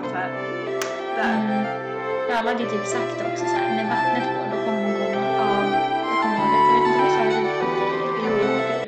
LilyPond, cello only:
\new Staff \with { instrumentName = "Cello" } { \time 2/4 \key c \major \tempo 4 = 94 a'4 g'4 | a'2 | g'4 f'4 | e'4 g'8 a'8 |
\key d \mixolydian g'4 e'4 | fis'2 | g'4 a'4 | }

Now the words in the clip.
att så här, där. Mm. För alla hade ju typ sagt också så här, när vattnet går då kommer hon komma. Ja, Det kommer jag ihåg att, jag vet inte om vi sa det till dig eller Jo. jo det gjorde